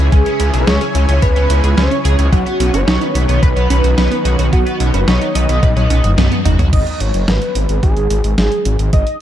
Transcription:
Already playing: C#3 C#4 E4 G#4
0.12 C#2 G#3 C#4 G#4 G#5, kick, closed hi-hat
0.26 C#4, closed hi-hat
0.40 C#2 C#4 E4, closed hi-hat
0.54 B1 E4 G#4 C#5 C#6, closed hi-hat
0.67 C#2 C#4 G#4, snare, closed hi-hat
0.81 C#4 G#4, closed hi-hat
0.95 C#2 C#4, closed hi-hat
1.09 C#2 C#4 G#5, closed hi-hat
1.22 C#2 B4 C#5 E5 B5, kick, closed hi-hat
1.36 C#2 C#4 G#5, closed hi-hat
1.50 C#2 C#4 E4, closed hi-hat
1.64 C#2 G#4, closed hi-hat
1.77 C#2 C#4 C#5 C#6, snare, closed hi-hat
1.91 C#4, closed hi-hat
2.05 C#2 G#4, closed hi-hat
2.19 C#2 G#4 G#5, closed hi-hat
2.32 B1 D#3 F#3 B3 F#4 F#5, kick, closed hi-hat
2.46 B3, closed hi-hat
2.60 B1 B3 C#4, closed hi-hat
2.74 F#1 C#4 F#4 C#5 C#6, closed hi-hat
2.87 B1 B3 D#4, snare, closed hi-hat
3.01 B3 D#4, closed hi-hat
3.15 B1 B3, closed hi-hat
3.29 B1 B3 C#5, closed hi-hat
3.42 B1 B4 B5, kick, closed hi-hat
3.56 B1 B3 C#5, closed hi-hat
3.70 B1 B3 C#4, closed hi-hat
3.84 B1 F#4, closed hi-hat
3.98 B1 B3 B4 B5, snare, closed hi-hat
4.11 B3, closed hi-hat
4.25 B1 D#4 F#4, closed hi-hat
4.39 B1 F#4 C#5, closed hi-hat
4.53 B1 F#3 B3 D#4 F#4 F#5, kick, closed hi-hat
4.66 B3, closed hi-hat
4.80 B1 B3 C#4, closed hi-hat
4.94 F#1 C#4 F#4 B4 B5, closed hi-hat
5.08 B1 B3 D#4 C#5 C#6, snare, closed hi-hat
5.21 B3 D#4, closed hi-hat
5.35 B1 B3 D#5 D#6, closed hi-hat
5.49 B1 B3 C#5, closed hi-hat
5.63 B1 B4, kick, closed hi-hat, high tom
5.76 B1 B3 C#5, closed hi-hat, high tom
5.90 B1 B3 C#4, closed hi-hat
6.04 F#1 F#4, closed hi-hat, mid tom
6.18 B1 B3, snare, closed hi-hat, mid tom
6.32 B3, closed hi-hat
6.45 F#1 D#4 F#4, closed hi-hat, mid tom
6.59 B1 F#4 C#5, closed hi-hat, mid tom
6.73 G#1 D#5, kick, closed hi-hat, crash
6.87 closed hi-hat
7.00 G#1 C#5, closed hi-hat
7.14 F#1, closed hi-hat
7.28 G#1 B4, snare, closed hi-hat
7.42 closed hi-hat
7.55 G#1, closed hi-hat
7.69 G#1, closed hi-hat
7.83 G#1 G#4, kick, closed hi-hat
7.97 G#1, closed hi-hat
8.10 G#1, closed hi-hat
8.24 G#1, closed hi-hat
8.38 G#1 G#4, snare, closed hi-hat
8.52 closed hi-hat
8.65 G#1, closed hi-hat
8.79 G#1, closed hi-hat
8.93 G#1 D#5, kick, closed hi-hat
9.07 closed hi-hat

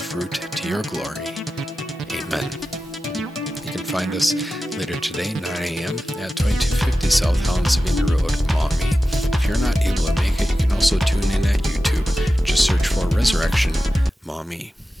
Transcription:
Already playing: E3
0.00 C#4, closed hi-hat
0.10 D3, closed hi-hat
0.21 D3, closed hi-hat
0.31 D3 C#4
0.42 E4, closed hi-hat
0.52 D3 C#4, closed hi-hat
0.63 F#3, closed hi-hat
0.73 D4
0.84 D3, closed hi-hat
0.94 C#4, closed hi-hat
1.05 D3, closed hi-hat
1.15 E4
1.26 E4, closed hi-hat
1.36 A3, closed hi-hat
1.47 D3, closed hi-hat
1.57 C#3 E4
1.68 closed hi-hat
1.78 D3 F#4, closed hi-hat
1.89 D3, closed hi-hat
1.99 D3
2.10 E4 F#4, closed hi-hat
2.20 D4, closed hi-hat
2.31 closed hi-hat
2.41 C#3 F#4
2.52 C#3, closed hi-hat
2.62 D4, closed hi-hat
2.73 E3 E4, closed hi-hat
2.94 E4, closed hi-hat
3.04 D3 D4, closed hi-hat
3.15 A3, closed hi-hat
3.25 D4
3.36 D4, closed hi-hat
3.46 D3, closed hi-hat
3.57 D3, closed hi-hat
3.67 D3 D4
3.78 E4, closed hi-hat
3.88 D3 D4, closed hi-hat
3.99 F#3, closed hi-hat
4.09 D4
4.20 D3, closed hi-hat
4.30 D4, closed hi-hat
4.41 D3, closed hi-hat
4.51 F#4
4.62 E4, closed hi-hat
4.72 A3, closed hi-hat
4.83 D3, closed hi-hat
4.93 C#3 F#4
5.04 closed hi-hat
5.14 D3 A4, closed hi-hat
5.24 D3, closed hi-hat
5.35 D3
5.45 E4 A4, closed hi-hat
5.56 D4, closed hi-hat
5.66 closed hi-hat
5.77 D4 A4
5.87 D3, closed hi-hat
5.98 D4, closed hi-hat
6.08 D3 A4, closed hi-hat
6.29 D3, closed hi-hat
6.40 E3 B3, kick, closed hi-hat, crash
6.50 E1 B3, closed hi-hat
6.61 E1 E4, open hi-hat
6.71 E1 B3, closed hi-hat
6.82 E3, kick, clap, closed hi-hat
6.92 E1 E3, closed hi-hat
7.03 E1 E3 B3, open hi-hat
7.13 E1 F#4, closed hi-hat
7.24 E3 B3, kick, closed hi-hat
7.34 E1 G3, closed hi-hat
7.45 E1 E4, open hi-hat
7.55 E1 E3, closed hi-hat
7.66 B3, kick, clap, closed hi-hat
7.76 E1 E3, closed hi-hat
7.87 E1 D4, open hi-hat
7.97 E1 F#4, closed hi-hat
8.08 B3, kick, closed hi-hat
8.18 E1 E3, closed hi-hat
8.29 E1 D3 D4, open hi-hat
8.39 E1, closed hi-hat
8.50 E3 E4, kick, clap, closed hi-hat
8.60 E1 E3, closed hi-hat
8.71 E1 E3, open hi-hat
8.81 E1 E4 F#4, closed hi-hat
8.92 E4, kick, closed hi-hat
9.02 E1, closed hi-hat
9.13 E1 D3 E4, open hi-hat
9.23 E1 D3, closed hi-hat
9.34 E4, kick, clap, closed hi-hat
9.44 E1 F#3 D4, closed hi-hat
9.55 E1, open hi-hat
9.65 E1 F#4, closed hi-hat
9.76 E3 E4, kick, closed hi-hat
9.86 E1 B3, closed hi-hat
9.96 E1 E4, open hi-hat
10.07 E1 E4, closed hi-hat
10.17 E3, kick, clap, closed hi-hat
10.28 E1 E3, closed hi-hat
10.38 E1 E3 E4, open hi-hat
10.49 E1 F#4, closed hi-hat
10.59 E3 E4, kick, closed hi-hat
10.70 E1 G3, closed hi-hat
10.80 E1 E4, open hi-hat
10.91 E1 E3, closed hi-hat
11.01 E4, kick, clap, closed hi-hat
11.12 E1 E3, closed hi-hat
11.22 E1 G4, open hi-hat
11.33 E1 F#4, closed hi-hat
11.43 B3, kick, closed hi-hat
11.54 E1 E3, closed hi-hat
11.64 E1 D3 G4, open hi-hat
11.75 E1, closed hi-hat
11.85 E3 A4, kick, clap, closed hi-hat
11.96 E1 E3, closed hi-hat
12.06 E1 E3, open hi-hat
12.17 E1 F#4 A4, closed hi-hat
12.27 E4, kick, closed hi-hat
12.38 E1, closed hi-hat
12.48 E1 E3 F#4, open hi-hat
12.59 E1 B3, closed hi-hat
12.69 E3, kick, clap, closed hi-hat
12.80 E1 D3 E4, closed hi-hat
12.90 E1 G3, open hi-hat
13.01 E1 E3, closed hi-hat
13.11 D3 C#4, kick, closed hi-hat
13.22 D1 A3, closed hi-hat
13.32 D1 D4, open hi-hat
13.43 D1 C#4, closed hi-hat
13.53 D3, kick, clap, closed hi-hat
13.64 D1 D3, closed hi-hat
13.74 D1 D3 C#4, open hi-hat
13.85 D1 E4, closed hi-hat
13.95 D3 C#4, kick, closed hi-hat
14.06 D1 F#3, closed hi-hat

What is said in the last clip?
fruit to your glory. Amen. You can find us later today, 9 a.m. at 2250 South Holland Sylvania Road, Maumee. If you're not able to make it, you can also tune in at YouTube. Just search for Resurrection Maumee.